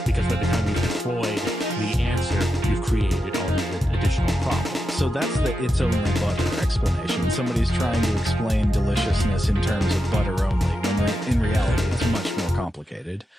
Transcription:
Already playing: F3 F4 G#4 F5
0.06 F1, kick, closed hi-hat
0.20 F3
0.29 C4, closed hi-hat
0.43 F1 F3, snare
0.53 snare, closed hi-hat
0.66 snare
0.76 F1 F3, snare, open hi-hat
0.83 snare, open hi-hat
0.90 snare, open hi-hat
0.95 snare, open hi-hat
1.00 closed hi-hat, reverse cymbal
1.23 snare, open hi-hat
1.37 snare, open hi-hat
1.47 A#3, snare, open hi-hat
1.60 D#4, snare, open hi-hat
1.70 F3, closed hi-hat
1.93 F1 A#4, kick, closed hi-hat
2.07 F3
2.17 C4, closed hi-hat
2.31 F1 F3, snare
2.41 snare, open hi-hat
2.54 snare
2.64 F1 F3, kick, closed hi-hat
2.87 kick, closed hi-hat
3.01 kick
3.11 F1, snare, closed hi-hat
3.34 A#3, snare, closed hi-hat
3.48 F1 D#4, closed hi-hat
3.58 F3, snare, open hi-hat
3.71 snare
3.81 F1, kick, closed hi-hat
3.95 F3
4.04 C4, kick, closed hi-hat
4.18 F1 F3, kick
4.28 snare, closed hi-hat
4.42 snare
4.51 F1 F3, snare, open hi-hat
4.65 snare, open hi-hat
4.75 snare, open hi-hat
4.89 snare, open hi-hat
4.98 F1, closed hi-hat
5.22 A#3, snare, closed hi-hat
5.35 F1 D#4, kick
5.46 F3, closed hi-hat
5.69 F1 D#5, kick, closed hi-hat
5.82 F3
5.92 C4, closed hi-hat
6.05 F1 F3, snare
6.16 snare, open hi-hat
6.29 snare
6.39 F1 F3, snare, open hi-hat
6.46 snare, open hi-hat
6.52 snare, open hi-hat
6.58 snare, open hi-hat
6.62 kick, closed hi-hat
6.76 kick
6.86 F1, snare, closed hi-hat
7.09 A#3, snare, closed hi-hat
7.22 F1 D#4, closed hi-hat
7.33 F3, closed hi-hat
7.46 snare
7.56 F1, kick, closed hi-hat
7.70 F3
7.80 C4, closed hi-hat
7.93 F1 F3, snare
8.03 snare, closed hi-hat
8.17 snare
8.26 F1 F3, closed hi-hat
8.50 kick, closed hi-hat
8.63 kick
8.73 C2, closed hi-hat
8.97 F4, snare, closed hi-hat
9.10 F1 G#3, kick
9.20 F3, kick, closed hi-hat
9.44 F1 A#4, kick, closed hi-hat
9.57 F3
9.67 C4, closed hi-hat
9.81 F1 F3, snare
9.91 snare, open hi-hat
10.04 snare
10.14 F1 F3, kick, closed hi-hat
10.38 kick, closed hi-hat
10.51 kick
10.61 F1, snare, closed hi-hat
10.84 A#3, snare, closed hi-hat
10.97 F1 D#4, closed hi-hat
11.08 F3, snare, open hi-hat
11.21 snare
11.31 F1, kick, closed hi-hat
11.45 F3
11.55 C4, kick, closed hi-hat
11.68 F1 F3, kick
11.78 snare, closed hi-hat
11.91 snare
12.01 F1 F3, snare, open hi-hat
12.15 snare, open hi-hat
12.25 snare, open hi-hat
12.38 snare, open hi-hat
12.49 F1, closed hi-hat

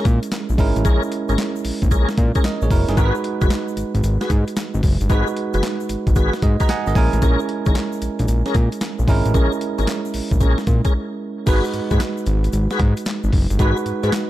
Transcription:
Already playing: G#3 C#4 E4 A#4
0.05 A#2, kick, closed hi-hat, shaker
0.23 closed hi-hat, shaker
0.32 snare, clap, closed hi-hat, shaker
0.49 A#1, shaker
0.58 G#1 G#3 C#4 E4 A#4, kick, open hi-hat, shaker
0.76 A1, closed hi-hat, shaker
0.85 A#1 C#4 G#4 A#4, kick, closed hi-hat, shaker
1.03 shaker
1.12 closed hi-hat, shaker
1.29 G#1 C#4 G#4 A#4, closed hi-hat, shaker
1.38 snare, clap, closed hi-hat, shaker
1.56 shaker
1.65 A#1, open hi-hat, shaker
1.82 A#1, kick, closed hi-hat, shaker
1.91 A#1 C#4 G#4 A#4, kick, closed hi-hat, shaker
2.09 snare, shaker
2.17 A#2, kick, closed hi-hat, shaker
2.35 C#4 G#4 A#4, kick, closed hi-hat, shaker
2.44 A#4 D#5, snare, clap, closed hi-hat, shaker
2.62 A#1 G#4 C#5, shaker
2.71 F#1 E4 A#4, kick, open hi-hat, shaker
2.88 G1 D#4 G#4, snare, closed hi-hat, shaker
2.97 G#1 G#3 D#4 F#4 G#4 A#4 B4, kick, closed hi-hat, shaker
3.06 B4
3.15 shaker
3.24 closed hi-hat
3.41 F#1 F#4 G#4 B4, kick, closed hi-hat, shaker
3.50 snare, clap, closed hi-hat, shaker
3.68 shaker
3.77 G#1, closed hi-hat, shaker
3.95 G#1, closed hi-hat, shaker
4.03 G#1, closed hi-hat, shaker
4.21 F#4 G#4 B4, snare, shaker
4.30 G#2, kick, closed hi-hat, shaker
4.48 closed hi-hat, shaker
4.56 snare, clap, closed hi-hat, shaker
4.74 G#1, shaker
4.83 F#1, kick, open hi-hat, shaker
5.00 G1, closed hi-hat, shaker
5.09 G#1 G#3 D#4 F#4 G#4 B4, kick, closed hi-hat, shaker
5.27 shaker
5.37 closed hi-hat
5.53 F#1 F#4 G#4 B4, closed hi-hat, shaker
5.63 snare, clap, closed hi-hat, shaker
5.80 shaker
5.89 G#1, closed hi-hat, shaker
6.07 G#1, kick, closed hi-hat, shaker
6.15 G#1 F#4 G#4 B4, kick, closed hi-hat, shaker
6.33 snare, shaker
6.42 G#2 D#5, kick, closed hi-hat, shaker
6.60 F#4 G#4 B4 D#5 A#5, kick, closed hi-hat, shaker
6.69 D#5 F#5 G#5, snare, clap, closed hi-hat, shaker
6.86 G#1 A#4 D#5, shaker
6.95 A#1 G#3 C#4 E4 A#4 G#5, kick, open hi-hat, shaker
7.13 A1, closed hi-hat, shaker
7.22 A#1 C#4 G#4 A#4, kick, closed hi-hat, shaker
7.39 shaker
7.49 closed hi-hat
7.66 G#1 C#4 G#4 A#4, kick, closed hi-hat, shaker
7.75 snare, clap, closed hi-hat, shaker
7.92 shaker
8.02 A#1, closed hi-hat, shaker
8.19 A#1, closed hi-hat, shaker
8.28 A#1, closed hi-hat, shaker
8.46 C#4 G#4 A#4, snare, shaker
8.54 A#2, kick, closed hi-hat, shaker
8.72 closed hi-hat, shaker
8.81 snare, clap, closed hi-hat, shaker
8.99 A#1, shaker
9.07 G#1 G#3 C#4 E4 A#4, kick, open hi-hat, shaker
9.25 A1, closed hi-hat, shaker
9.34 A#1 C#4 G#4 A#4, kick, closed hi-hat, shaker
9.52 shaker
9.61 closed hi-hat, shaker
9.78 G#1 C#4 G#4 A#4, closed hi-hat, shaker
9.87 snare, clap, closed hi-hat, shaker
10.05 shaker
10.14 A#1, open hi-hat, shaker
10.31 A#1, kick, closed hi-hat, shaker
10.40 A#1 C#4 G#4 A#4, kick, closed hi-hat, shaker
10.58 snare, shaker
10.67 A#2, kick, closed hi-hat, shaker
10.85 C#4 G#4 A#4, kick, closed hi-hat, shaker
11.46 G#1 G#3 D#4 F#4 G#4 B4, kick, closed hi-hat, crash, shaker
11.64 shaker
11.73 G#2, closed hi-hat, shaker
11.90 G#2 F#4 G#4 B4, kick, closed hi-hat, shaker
12.00 snare, clap, closed hi-hat, shaker
12.17 shaker
12.26 G#1, closed hi-hat, shaker
12.44 closed hi-hat, shaker
12.53 G#1, closed hi-hat, shaker
12.70 F#4 G#4 B4, snare, shaker
12.79 G#2, kick, closed hi-hat
12.97 closed hi-hat, shaker
13.06 snare, clap, closed hi-hat, shaker
13.23 G#1, shaker
13.33 F#1, kick, open hi-hat
13.50 G1, closed hi-hat, shaker
13.59 G#1 G#3 D#4 F#4 G#4 B4, kick, closed hi-hat, shaker
13.77 shaker
13.86 G#2, closed hi-hat, shaker
14.03 G#2 F#4 G#4 B4, closed hi-hat, shaker
14.12 snare, clap, closed hi-hat, shaker

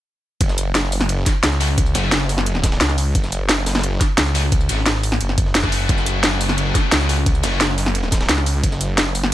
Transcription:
0.41 F#1, kick, closed hi-hat, ride
0.49 snare, tambourine
0.58 closed hi-hat, ride, tambourine
0.75 snare, closed hi-hat, ride
0.84 snare
0.92 open hi-hat, ride, tambourine
1.01 snare
1.09 closed hi-hat, ride
1.26 kick, snare, closed hi-hat, ride, tambourine
1.43 C#2, snare, closed hi-hat, ride
1.52 snare, tambourine
1.60 A3 C#4 F#4, snare, open hi-hat, ride, tambourine
1.78 kick, closed hi-hat, ride
1.86 tambourine
1.95 F#1 A3 C#4 F#4, closed hi-hat, open hi-hat, tambourine
2.03 A3 C#4 F#4, snare
2.12 snare, closed hi-hat, ride
2.21 snare
2.29 snare, open hi-hat, ride, tambourine
2.38 snare
2.46 closed hi-hat, ride
2.55 snare
2.63 kick, snare, closed hi-hat, ride, tambourine
2.72 snare, ride
2.81 C#2, snare, closed hi-hat, ride
2.89 snare, tambourine
2.98 open hi-hat, ride, tambourine
3.15 F#1, kick, closed hi-hat, ride
3.24 snare, tambourine
3.32 closed hi-hat, ride, tambourine
3.49 snare, closed hi-hat, ride
3.58 snare
3.66 snare, open hi-hat, ride, tambourine
3.75 snare, ride
3.79 snare, ride
3.83 closed hi-hat, ride
4.01 kick, snare, closed hi-hat, ride, tambourine
4.18 C#2, snare, closed hi-hat, ride
4.26 snare, tambourine
4.35 A3 C#4 F#4, snare, open hi-hat, ride, tambourine
4.52 kick, closed hi-hat, ride
4.61 tambourine
4.69 G#1 A3 C#4 F#4, closed hi-hat, open hi-hat, tambourine
4.78 snare
4.86 snare, closed hi-hat, ride
4.95 snare
5.03 open hi-hat, ride, tambourine
5.12 snare
5.21 F#1, closed hi-hat, ride
5.29 snare
5.38 kick, closed hi-hat, ride, tambourine
5.46 snare
5.55 snare, closed hi-hat, ride
5.63 A3 C#4 F#4, kick, snare, tambourine
5.72 open hi-hat, ride, tambourine
5.89 F#1, kick, closed hi-hat, ride
5.98 snare, tambourine
6.06 closed hi-hat, ride, tambourine
6.24 snare, closed hi-hat, ride
6.32 snare
6.41 open hi-hat, ride, tambourine
6.49 snare
6.58 closed hi-hat, ride
6.75 kick, snare, closed hi-hat, ride, tambourine
6.92 C#2, snare, closed hi-hat, ride
7.01 snare, tambourine
7.09 A3 C#4 F#4, snare, open hi-hat, ride, tambourine
7.26 kick, closed hi-hat, ride
7.35 tambourine
7.43 F#1 A3 C#4 F#4, closed hi-hat, open hi-hat, tambourine
7.52 A3 C#4 F#4, snare
7.61 snare, closed hi-hat, ride
7.69 snare
7.78 snare, open hi-hat, ride, tambourine
7.86 snare
7.95 closed hi-hat, ride
8.03 snare
8.12 kick, snare, closed hi-hat, ride, tambourine
8.21 snare, ride
8.29 C#2, snare, closed hi-hat, ride
8.38 snare, tambourine
8.46 open hi-hat, ride, tambourine
8.63 F#1, kick, closed hi-hat, ride
8.72 snare, tambourine
8.81 closed hi-hat, ride, tambourine
8.98 snare, closed hi-hat, ride
9.06 snare
9.15 open hi-hat, ride, tambourine
9.24 snare

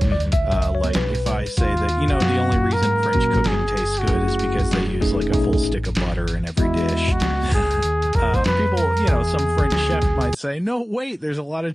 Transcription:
Already playing: D2
0.01 kick, snare, closed hi-hat, low conga, shaker
0.12 D5
0.20 closed hi-hat, shaker
0.32 C#2 E5, kick, closed hi-hat, shaker
0.51 kick, closed hi-hat, shaker
0.62 closed hi-hat, shaker
0.75 C#5
0.84 closed hi-hat, high conga, shaker
0.93 B1 B4, snare, closed hi-hat, low conga, shaker
1.14 closed hi-hat, shaker
1.26 closed hi-hat, low conga, shaker
1.46 muted fingered electric bass stroke, closed hi-hat, shaker
1.57 D#2 F4, kick, closed hi-hat
1.77 closed hi-hat
1.89 closed hi-hat
2.08 F#4, kick, closed hi-hat
2.20 F#2 F#3 A#3 C#4 F5, snare, closed hi-hat
2.52 kick, closed hi-hat
2.71 A#4, closed hi-hat
2.82 G#2, closed hi-hat
3.03 closed hi-hat
3.13 A#2 F#3 A#3 C#4 F#4, kick, closed hi-hat
3.34 kick, closed hi-hat
3.44 G1 G#4, snare, closed hi-hat
3.77 closed hi-hat
3.97 F#4, closed hi-hat
4.07 F#1 A3 C#4 E4 G#4, kick, closed hi-hat
4.28 closed hi-hat
4.39 closed hi-hat
4.59 kick, closed hi-hat
4.71 E1, snare, closed hi-hat
5.00 A3 C#4 D#4 G#4, kick, snare, closed hi-hat
5.21 closed hi-hat
5.31 B1 A3 C#4 D#4 G#4, kick, closed hi-hat
5.53 kick, closed hi-hat
5.64 A1, closed hi-hat
5.85 closed hi-hat
5.95 G#1, snare, closed hi-hat
6.28 closed hi-hat
6.46 muted fingered electric bass stroke, closed hi-hat
6.57 E2 G#3 B3 E4 F#4 D#5, kick, closed hi-hat, shaker
6.77 closed hi-hat, shaker
6.89 closed hi-hat, high conga, shaker
7.08 F#4, kick, closed hi-hat, shaker
7.20 C#2, snare, closed hi-hat, high conga, shaker
7.42 high conga, shaker
7.51 G#4, kick, closed hi-hat, low conga, shaker
7.71 closed hi-hat, shaker
7.83 D#2, closed hi-hat, shaker
8.02 closed hi-hat, shaker
8.13 E2 A#4, kick, closed hi-hat, shaker
8.34 C5, kick, closed hi-hat, high conga, shaker
8.44 F2 B4, snare, closed hi-hat, low conga, shaker
8.66 shaker
8.77 A#4, closed hi-hat, low conga, shaker
8.97 closed hi-hat, shaker
9.07 E2 G#4, kick, closed hi-hat, shaker
9.27 closed hi-hat, shaker
9.39 closed hi-hat, high conga, shaker
9.58 kick, closed hi-hat, shaker
9.70 D2, snare, closed hi-hat, high conga, shaker
9.90 closed hi-hat, high conga, shaker
10.02 kick, snare, closed hi-hat, low conga, shaker
10.21 closed hi-hat, shaker

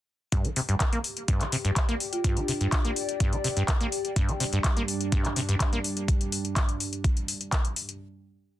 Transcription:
0.32 G2 G4, kick, closed hi-hat
0.45 G3, closed hi-hat
0.56 C3, open hi-hat
0.69 G2, closed hi-hat
0.80 kick, clap, closed hi-hat
0.93 A#3, closed hi-hat
1.00 G5
1.04 open hi-hat
1.10 D5
1.17 closed hi-hat
1.28 G2, kick, closed hi-hat
1.41 G3, clap, closed hi-hat
1.52 C3, open hi-hat
1.65 G2, closed hi-hat
1.76 kick, clap, closed hi-hat
1.89 A#3, closed hi-hat
2.00 open hi-hat
2.13 F4, closed hi-hat
2.24 G2 F4, kick, closed hi-hat
2.37 G3 D4, closed hi-hat
2.48 C3 D4, open hi-hat
2.61 G2, closed hi-hat
2.72 kick, clap, closed hi-hat
2.85 A#3, closed hi-hat
2.96 open hi-hat
3.09 closed hi-hat
3.20 G2, kick, closed hi-hat
3.33 G3, closed hi-hat
3.44 C3, open hi-hat
3.57 G2, closed hi-hat
3.68 kick, clap, closed hi-hat
3.81 A#3, closed hi-hat
3.92 open hi-hat
4.05 closed hi-hat
4.16 G2 G3 D4, kick, closed hi-hat
4.29 G3, closed hi-hat
4.40 C3, open hi-hat
4.53 G2, closed hi-hat
4.64 kick, clap, closed hi-hat
4.77 A#3, closed hi-hat
4.88 open hi-hat
5.01 closed hi-hat
5.12 G2, kick, closed hi-hat
5.25 G3, clap, closed hi-hat
5.36 C3, open hi-hat
5.49 G2, closed hi-hat
5.60 kick, clap, closed hi-hat
5.73 A#3, closed hi-hat
5.84 open hi-hat
5.97 closed hi-hat
6.08 kick, closed hi-hat
6.21 closed hi-hat
6.32 open hi-hat
6.45 closed hi-hat
6.56 kick, clap, closed hi-hat
6.69 closed hi-hat
6.80 open hi-hat
6.93 closed hi-hat
7.04 kick, closed hi-hat
7.17 closed hi-hat
7.28 open hi-hat
7.41 closed hi-hat
7.52 kick, clap, closed hi-hat
7.65 closed hi-hat
7.76 open hi-hat
7.89 closed hi-hat

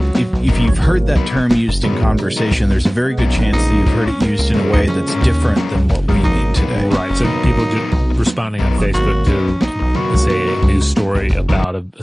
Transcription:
Already playing: C#2 F#3
0.00 muted overdriven electric guitar stroke, snare
0.15 muted overdriven electric guitar stroke, snare, closed hi-hat, high conga
0.33 B1, kick, snare
0.46 F#1 F#3 B3 D#4 A#4, kick, snare, closed hi-hat
0.67 G1 F#3 C#4, muted overdriven electric guitar stroke, kick, high conga
0.81 G#1 B2 D#3 F#3 A#3, kick, closed hi-hat
1.16 F#3 B3 D#4 B4, kick, closed hi-hat
1.35 F#1, snare
1.49 F#1, muted overdriven electric guitar stroke, snare, closed hi-hat, high conga
1.68 F#1, muted overdriven electric guitar stroke
1.82 B2 D#3 F#3 G#3 B3 D#4 B4, closed hi-hat, muted conga, low conga
2.03 G#1, muted overdriven electric guitar stroke, kick
2.17 muted overdriven electric guitar stroke, closed hi-hat, muted conga
2.37 F#3 B3 D#4 A#4
2.51 B1, muted overdriven electric guitar stroke, kick, open hi-hat, muted conga
2.71 muted overdriven electric guitar stroke, snare
2.85 muted overdriven electric guitar stroke, snare, closed hi-hat, high conga
3.05 G#3 B3
3.17 B1 F#3 A#3 B3 C#4 D#4 A#4, closed hi-hat
3.37 A1 B3 D#4, muted overdriven electric guitar stroke, snare, high conga
3.52 A#1 C#3 F3 G#3 A#3 D#4, closed hi-hat
3.86 G#3 C#4 F4 C#5, kick, closed hi-hat, muted conga
4.06 C#2 C#4, snare
4.20 C#2 A#3, muted overdriven electric guitar stroke, snare, closed hi-hat, high conga
4.39 C#2, muted overdriven electric guitar stroke
4.54 C#3 F3 G#3 A#3 C#4 F4 C#5, closed hi-hat, muted conga, low conga
4.73 D#2 D#4, muted overdriven electric guitar stroke, kick
4.88 C#4, muted overdriven electric guitar stroke, closed hi-hat, muted conga
5.08 G#3 C#4 F4 A#4
5.21 D#2, muted overdriven electric guitar stroke, kick, open hi-hat, muted conga, low conga
5.42 muted overdriven electric guitar stroke, snare
5.56 G#3 C#4 F4 A#4, snare, closed hi-hat, high conga
5.75 C#2, kick, snare
5.89 F#1, muted overdriven electric guitar stroke, kick, snare, closed hi-hat
6.08 G1 G#3 A#3 C#4 F4 A#4, kick, snare, high conga
6.23 G#1 B2 D#3 F#3 A#3 D#4, kick, closed hi-hat
6.56 F#3 B3 D#4 B4, kick, closed hi-hat
6.77 F#1, snare
6.90 F#1 C#4, muted overdriven electric guitar stroke, snare, closed hi-hat, high conga
7.10 F#1, muted overdriven electric guitar stroke
7.24 B2 D#3 F#3 A#3 B3 D#4 B4, closed hi-hat, muted conga, low conga
7.43 G#1, muted overdriven electric guitar stroke, kick
7.57 muted overdriven electric guitar stroke, closed hi-hat, muted conga
7.77 F#3 B3 D#4 A#4
7.92 B1, muted overdriven electric guitar stroke, kick, open hi-hat, muted conga
8.11 muted overdriven electric guitar stroke, snare
8.26 muted overdriven electric guitar stroke, snare, closed hi-hat, high conga
8.59 B1 F#3 B3 D#4 A#4, closed hi-hat
8.78 G1 F#3 G#3, muted overdriven electric guitar stroke, snare, high conga
8.93 G#1 B2 D#3 F#3 A#3 F#4, closed hi-hat
9.27 F#3 B3 C#4 D#4 B4, kick, closed hi-hat, muted conga
9.47 B1, snare
9.61 B1 D#4, muted overdriven electric guitar stroke, snare, closed hi-hat, high conga
9.80 B1, muted overdriven electric guitar stroke
9.94 B2 D#3 F#3 A#3 B3 D#4 F#4 B4, closed hi-hat, muted conga, low conga
10.14 C#2, muted overdriven electric guitar stroke, kick
10.29 muted overdriven electric guitar stroke, closed hi-hat, muted conga
10.48 F#3 B3 D#4 A#4
10.62 C#2, muted overdriven electric guitar stroke, kick, open hi-hat, muted conga, low conga
10.81 muted overdriven electric guitar stroke, snare
10.97 muted overdriven electric guitar stroke, snare, closed hi-hat, high conga
11.15 B1, muted overdriven electric guitar stroke, kick, snare
11.29 F#1, kick, snare, closed hi-hat
11.49 G1 F#3 G#3 B3 D#4 A#4, kick, snare, high conga

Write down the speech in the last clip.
if if you've heard that term used in conversation, there's a very good chance that you've heard it used in a way that's different than what we mean today. Right. So people just responding on Facebook to, um, say, a news story about a, a,